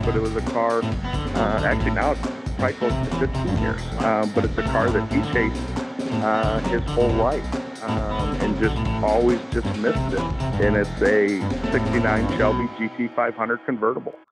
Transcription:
Already playing: detuned saw bass F#1
0.03 overdriven electric guitar B2, kick, ride, tambourine
0.16 ride
0.25 ride, tambourine
0.38 detuned saw bass B1, tambourine
0.47 snare, clap, ride, tambourine
0.70 ride, tambourine
0.82 overdriven electric guitar A2, snare, tambourine
0.92 detuned saw bass F#1, kick, ride, tambourine
1.04 overdriven electric guitar B3
1.13 detuned saw bass F#1, overdriven electric guitar D3, kick, ride, tambourine
1.25 snare, tambourine
1.36 overdriven electric guitar F#3, snare, clap, ride, tambourine
1.48 snare
1.58 detuned saw bass B1, overdriven electric guitar D3, kick, ride, tambourine
1.71 overdriven electric guitar A2, tambourine
1.80 detuned saw bass A1, overdriven electric guitar A2, kick, ride, tambourine
2.01 snare, ride, tambourine
2.14 detuned saw bass A1, ride, tambourine
2.24 snare, clap, ride, tambourine
2.46 kick, ride, tambourine
2.59 overdriven electric guitar G2, snare, tambourine
2.68 ride, tambourine
2.81 overdriven electric guitar A3
2.89 detuned saw bass E1, overdriven electric guitar C3, kick, ride, tambourine
3.03 snare, tambourine
3.12 overdriven electric guitar E3, snare, clap, ride, tambourine
3.25 kick
3.34 detuned saw bass E1, overdriven electric guitar C3, ride, tambourine
3.47 overdriven electric guitar G2, tambourine
3.56 overdriven electric guitar A2, kick, ride
3.69 ride
3.78 ride, tambourine
3.91 detuned saw bass A1, tambourine
4.00 snare, clap, ride, tambourine
4.23 ride, tambourine
4.35 overdriven electric guitar G2, snare, tambourine
4.44 detuned saw bass E1, kick, ride, tambourine
4.58 overdriven electric guitar A3
4.66 overdriven electric guitar C3, kick, ride, tambourine
4.79 overdriven electric guitar G2, snare, tambourine
4.88 overdriven electric guitar A2, kick, clap, ride, tambourine
5.10 detuned saw bass C2, overdriven electric guitar A2, snare, ride, tambourine
5.23 overdriven electric guitar D3, ride, tambourine
5.33 detuned saw bass B1, overdriven electric guitar B2, kick, ride, tambourine
5.55 snare, ride, tambourine
5.67 detuned saw bass B1, ride, tambourine
5.77 snare, clap, ride, tambourine
5.99 snare, ride, tambourine
6.05 snare, ride
6.11 overdriven electric guitar A2, snare, ride, tambourine
6.17 snare, ride
6.21 ride, tambourine
6.34 overdriven electric guitar B3
6.43 detuned saw bass F#1, overdriven electric guitar D3, kick, ride, tambourine
6.56 snare, tambourine
6.65 overdriven electric guitar F#3, snare, clap, ride, tambourine
6.79 kick
6.87 detuned saw bass F#1, overdriven electric guitar D3, ride, tambourine
7.00 overdriven electric guitar A2, tambourine
7.09 overdriven electric guitar B2, kick, ride
7.22 ride
7.32 ride, tambourine
7.44 detuned saw bass B1, tambourine
7.53 snare, clap, ride, tambourine
7.75 ride, tambourine
7.88 overdriven electric guitar A2, snare, tambourine
7.97 detuned saw bass F#1, kick, ride, tambourine
8.11 overdriven electric guitar B3
8.19 detuned saw bass F#1, overdriven electric guitar D3, kick, ride, tambourine
8.32 snare, tambourine
8.41 overdriven electric guitar F#3, snare, clap, ride, tambourine
8.54 snare
8.63 detuned saw bass B1, overdriven electric guitar D3, kick, ride, tambourine
8.76 overdriven electric guitar A2, tambourine
8.85 detuned saw bass A1, overdriven electric guitar A2, kick, ride, tambourine
9.07 snare, ride, tambourine
9.20 detuned saw bass A1, ride, tambourine
9.29 snare, clap, ride, tambourine
9.52 kick, ride, tambourine
9.65 overdriven electric guitar G2, snare, tambourine
9.74 ride, tambourine
9.87 overdriven electric guitar A3
9.95 detuned saw bass E1, overdriven electric guitar C3, kick, ride, tambourine
10.09 snare, tambourine
10.18 overdriven electric guitar E3, snare, clap, ride
10.30 kick
10.40 detuned saw bass E1, overdriven electric guitar C3, ride, tambourine
10.53 overdriven electric guitar G2, tambourine
10.62 overdriven electric guitar A2, kick, ride, tambourine
10.74 ride
10.84 ride, tambourine
10.97 detuned saw bass A1, tambourine
11.06 snare, clap, ride, tambourine
11.28 ride, tambourine
11.41 overdriven electric guitar G2, tambourine
11.50 detuned saw bass E1, snare, ride, tambourine
11.63 overdriven electric guitar A3, snare, ride
11.72 detuned saw bass E1, overdriven electric guitar A2, snare, ride, tambourine
11.85 overdriven electric guitar A2, snare, ride, tambourine
11.94 detuned saw bass E1, overdriven electric guitar A2, snare, clap, ride, tambourine
12.07 overdriven electric guitar A2, snare, ride
12.16 detuned saw bass A1, overdriven electric guitar G2, ride, tambourine
12.29 overdriven electric guitar E3, snare, ride, tambourine
12.39 detuned saw bass B1, overdriven electric guitar B2, snare, crash

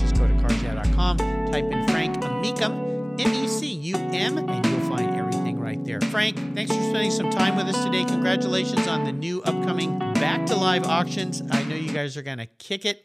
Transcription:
Already playing: string section F#2 F#3 B3 E4, tine electric piano C#3 E3 F#3 B3 C#4
0.15 kick, shaker
0.49 snare, closed hi-hat
0.82 tine electric piano C#3 E3 F#3 B3 C#4, kick, snare, shaker
1.17 tine electric piano D3 F#3 A3 B3 C#4, clean electric guitar A3 A4, closed hi-hat
1.53 closed hi-hat
1.73 clean electric guitar A3 A4
1.86 tine electric piano D3 F#3 A3 B3 C#4, clean electric guitar F#3 F#4, snare, closed hi-hat
2.22 clean electric guitar B3 B4, closed hi-hat
2.56 tine electric piano D3 F#3 A3 B3 C#4, closed hi-hat
3.25 clean electric guitar A3 A4, snare, closed hi-hat
3.93 tine electric piano C#3 E3 F#3 B3 C#4, clean electric guitar F#3 F#4, closed hi-hat
4.29 closed hi-hat
4.48 clean electric guitar F#3 F#4
4.62 tine electric piano C#3 E3 F#3 B3 C#4, clean electric guitar E3 E4, snare, closed hi-hat
4.97 clean electric guitar F#3 F#4, closed hi-hat
5.31 tine electric piano C#3 E3 F#3 B3 C#4, closed hi-hat
6.01 snare, closed hi-hat
6.34 tine electric piano C#3 E3 F#3 B3 C#4, snare
6.69 tine electric piano D3 F#3 A3 B3 C#4, clean electric guitar A3 A4, closed hi-hat
7.05 closed hi-hat
7.24 clean electric guitar A3 A4
7.38 tine electric piano D3 F#3 A3 B3 C#4, clean electric guitar F#3 F#4, snare, closed hi-hat
7.74 clean electric guitar B3 B4, closed hi-hat
8.07 tine electric piano D3 F#3 A3 B3 C#4, closed hi-hat
8.77 clean electric guitar A3 A4, snare, closed hi-hat
9.44 tine electric piano C#3 E3 F#3 B3 C#4, clean electric guitar F#3 F#4, closed hi-hat
9.81 closed hi-hat, shaker
10.01 clean electric guitar F#3 F#4
10.14 tine electric piano C#3 E3 F#3 B3 C#4, clean electric guitar E3 E4, snare, closed hi-hat
10.49 clean electric guitar F#3 F#4, closed hi-hat, shaker
10.83 tine electric piano C#3 E3 F#3 B3 C#4, closed hi-hat
11.19 shaker
11.53 snare, closed hi-hat
11.86 tine electric piano C#3 E3 F#3 B3 C#4, snare, shaker

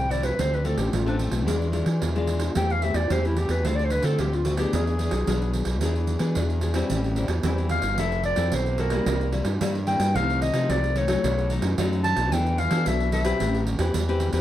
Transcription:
Already playing: fingered electric bass C2, nylon-string guitar A2, clarinet G5
0.10 nylon-string guitar F3 C4 E4, clarinet D5, pandeiro
0.23 clarinet B4, pandeiro
0.39 fingered electric bass D2, nylon-string guitar D3 A3 C4 F4, clarinet C5, pandeiro
0.54 clarinet B4, pandeiro
0.64 nylon-string guitar A3 C4 F4, clarinet A4, pandeiro
0.77 fingered electric bass A1, clarinet G4, pandeiro
0.93 fingered electric bass A1, nylon-string guitar A2, clarinet F4, pandeiro
1.06 nylon-string guitar A3 C4 F4, clarinet D4, pandeiro
1.19 pandeiro
1.32 fingered electric bass B1, pandeiro
1.47 fingered electric bass E2, nylon-string guitar E3 G#3 D4 F4, pandeiro
1.62 pandeiro
1.72 nylon-string guitar G#3 D4 F4, pandeiro
1.86 fingered electric bass E3, pandeiro
2.01 fingered electric bass E2, nylon-string guitar B2, pandeiro
2.15 nylon-string guitar G#3 D4 F4, pandeiro
2.27 pandeiro
2.40 pandeiro
2.55 fingered electric bass E2, nylon-string guitar E3 A3 C4 G4, clarinet G5, pandeiro
2.70 clarinet F5, pandeiro
2.82 nylon-string guitar A3 C4 G4, clarinet E5, pandeiro
2.94 fingered electric bass E2, clarinet D5, pandeiro
3.10 fingered electric bass E2, nylon-string guitar E3 A3 C4 G4, clarinet C5, pandeiro
3.25 clarinet E4, pandeiro
3.37 clarinet G4, pandeiro
3.49 fingered electric bass E2, clarinet B4, pandeiro
3.65 fingered electric bass D2, nylon-string guitar D3 A3 C4 F4, clarinet C5, pandeiro
3.75 clarinet D5, pandeiro
3.84 clarinet C5
3.90 clarinet B4, pandeiro
4.03 fingered electric bass D3, nylon-string guitar A3 C4 F4, clarinet A4, pandeiro
4.18 fingered electric bass D2, nylon-string guitar A2, clarinet G4, pandeiro
4.33 clarinet F4, pandeiro
4.45 nylon-string guitar A3 C4 F4, clarinet F#4, pandeiro
4.57 nylon-string guitar B3 D4 G#4, clarinet G4, pandeiro
4.73 fingered electric bass E2, nylon-string guitar E3, clarinet G#4, pandeiro
4.87 pandeiro
4.99 nylon-string guitar B3 D4 G#4, pandeiro
5.11 fingered electric bass B1, pandeiro
5.27 fingered electric bass B1, nylon-string guitar B2 B3 D4 G#4, pandeiro
5.42 pandeiro
5.54 pandeiro
5.65 fingered electric bass B1, pandeiro
5.81 fingered electric bass E2, nylon-string guitar E3 B3 D4 G#4, pandeiro
5.96 pandeiro
6.07 pandeiro
6.19 fingered electric bass E3, nylon-string guitar B3 D4 G#4, pandeiro
6.35 fingered electric bass E2, nylon-string guitar B2, pandeiro
6.50 pandeiro
6.61 nylon-string guitar B3 D4 G#4, pandeiro
6.74 nylon-string guitar G3 C4 E4, pandeiro
6.90 fingered electric bass A1, nylon-string guitar A2, pandeiro
7.04 pandeiro
7.16 nylon-string guitar G3 C4 E4, pandeiro
7.28 fingered electric bass E2, pandeiro
7.43 fingered electric bass E2, nylon-string guitar E3 G3 C4 E4, pandeiro
7.58 pandeiro
7.69 clarinet F5, pandeiro
7.82 fingered electric bass G1, pandeiro
7.98 fingered electric bass F1, nylon-string guitar F3 C4 E4 A4, clarinet E5, pandeiro
8.12 pandeiro
8.23 clarinet D5, pandeiro
8.36 fingered electric bass F2, nylon-string guitar C4 E4 A4, pandeiro
8.52 fingered electric bass B1, clarinet C5, pandeiro
8.66 pandeiro
8.78 nylon-string guitar C4 E4 A4, clarinet A#4, pandeiro
8.90 nylon-string guitar G3 A#3 E4, pandeiro
9.06 fingered electric bass C2, nylon-string guitar C3, pandeiro
9.21 pandeiro
9.32 nylon-string guitar G3 A#3 E4, pandeiro
9.45 fingered electric bass G2, pandeiro
9.61 nylon-string guitar G2 G3 A#3 E4, fingered electric bass G2, pandeiro
9.75 pandeiro
9.87 nylon-string guitar G3 A#3 E4, clarinet G5, pandeiro
10.00 fingered electric bass G2, pandeiro
10.15 fingered electric bass C2, nylon-string guitar C3 F3 A3 D#4, clarinet F5, pandeiro
10.30 pandeiro
10.42 clarinet D#5, pandeiro
10.53 fingered electric bass C3, nylon-string guitar F3 A3 D#4, pandeiro
10.69 fingered electric bass C2, nylon-string guitar C3, clarinet D5, pandeiro
10.84 pandeiro
10.96 nylon-string guitar F3 A3 D#4, clarinet C#5, pandeiro
11.08 nylon-string guitar F#3 A3 D#4, pandeiro
11.24 fingered electric bass B1, nylon-string guitar B2, pandeiro
11.38 pandeiro
11.50 nylon-string guitar F#3 A3 D#4, pandeiro
11.62 fingered electric bass F#2, pandeiro
11.78 fingered electric bass F#2, nylon-string guitar F#2 F#3 A3 D#4, pandeiro
11.93 pandeiro
12.04 clarinet A5, pandeiro
12.17 fingered electric bass B1, pandeiro
12.32 fingered electric bass E2, nylon-string guitar E3 B3 D4 A4, clarinet G5, pandeiro
12.46 pandeiro
12.58 clarinet F5, pandeiro
12.71 fingered electric bass E3, nylon-string guitar B3 D4 A4, pandeiro
12.86 fingered electric bass B1, nylon-string guitar B2, clarinet E5, pandeiro
13.00 pandeiro
13.12 nylon-string guitar B3 D4 A4, clarinet E5, pandeiro
13.25 nylon-string guitar C4 G4 B4, pandeiro
13.40 fingered electric bass A1, nylon-string guitar A3, pandeiro
13.54 pandeiro
13.67 pandeiro
13.79 fingered electric bass E2, nylon-string guitar C4 G4 B4, pandeiro
13.94 fingered electric bass E2, nylon-string guitar E3, pandeiro
14.09 nylon-string guitar C4 G4 B4, pandeiro
14.20 pandeiro
14.33 fingered electric bass E2, nylon-string guitar C4 G4 B4, pandeiro

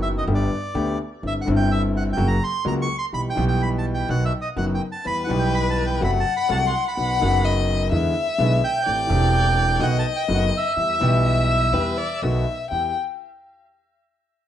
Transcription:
Already playing: upright bass F#1, grand piano F#2 D#3 F#3 B3 F#4
0.02 bandoneon E5
0.18 bandoneon D#5
0.27 upright bass G1, grand piano G1 G2 D3 A3 B3 G4
0.35 bandoneon D5
0.74 upright bass D2, grand piano D2 D3 A3 B3 G4
1.22 grand piano G1 G2 D3 G3 C4 E4, upright bass G1
1.27 bandoneon E5
1.41 grand piano D3, bandoneon F#5
1.46 grand piano G1 G2 G3 C4 E4, upright bass G1
1.56 bandoneon G5
1.72 bandoneon E5
1.97 bandoneon F#5
2.13 grand piano C#3 F#3, bandoneon G5
2.17 upright bass F#1, grand piano F#2 A#3 F#4
2.28 bandoneon A#5
2.44 bandoneon C6
2.65 grand piano C#2 C#3 F#3 A#3 F#4, upright bass C#2, bandoneon A#5
2.82 bandoneon C#6
2.99 bandoneon C6
3.13 upright bass B1, grand piano B1 B2 E3 G3 B3 G4, bandoneon B5
3.30 bandoneon G5
3.35 grand piano B1 B2 E3 G3 B3 G4, upright bass B1
3.48 bandoneon G5
3.62 bandoneon B5
3.78 bandoneon A5
3.94 bandoneon G5
4.09 upright bass B1, grand piano B1 B2 D#3 F#3 B3 F#4, bandoneon F#5
4.25 bandoneon E5
4.41 bandoneon D#5
4.56 upright bass F#1, grand piano F#1 F#2 D#3 F#3 B3 F#4, bandoneon F#5
4.75 bandoneon G5
4.92 bandoneon A5
5.05 grand piano E2 E3 G3 B3 G4, upright bass E2, violin B4, bandoneon B5
5.24 grand piano E3 G3, bandoneon F#5
5.29 grand piano B1 B2 B3 G4, upright bass B1
5.39 bandoneon G5
5.54 bandoneon B5
5.70 bandoneon A5
5.87 bandoneon G5
6.00 upright bass F#1, grand piano F#2 C3 F#3 A3 F#4, violin F#5, bandoneon B5
6.20 bandoneon A5
6.37 bandoneon B5
6.49 grand piano C2 C3 F#3 A3 F#4, upright bass C2, bandoneon A5
6.67 bandoneon C6
6.88 bandoneon B5
6.97 grand piano B1 B2 D#3 F#3 B3 F#4, upright bass B1, violin F#5
7.19 grand piano F#1 F#2 D#3 F#3 B3, upright bass F#1
7.23 grand piano F#4
7.45 violin D#5
7.91 upright bass E2, grand piano E2 D3 E3 G#3 B3 E4, violin E5
8.38 grand piano B1 B2 D3 G#3 B3 E4, upright bass B1
8.64 bandoneon G5
8.86 grand piano A1 A2 E3 A3 C4 G4, upright bass A1, violin D5
9.07 grand piano E1 E2 E3 A3 C4, upright bass E1
9.11 grand piano G4
9.79 grand piano B1 B2 D#3 A3 B3 F#4, upright bass B1, violin D#5, bandoneon F#5
9.99 bandoneon A5
10.17 bandoneon G5
10.28 grand piano F#1 F#2 D#3 A3 B3 F#4, upright bass F#1
10.34 bandoneon F#5
10.57 bandoneon E5
10.76 upright bass E2, grand piano E2 E3 G3 B3 G4, violin E5
10.99 grand piano B1 B2 E3 G3 B3 G4, upright bass B1
11.26 violin E5
11.72 upright bass E2, grand piano E2 E3 G3 B3 G4, violin B4
11.97 violin D5
12.22 upright bass B1, grand piano B1 B2 D#3 A3 B3 F#4, violin E5
12.71 grand piano E2 B3 E4 G4, upright bass E2, violin G5

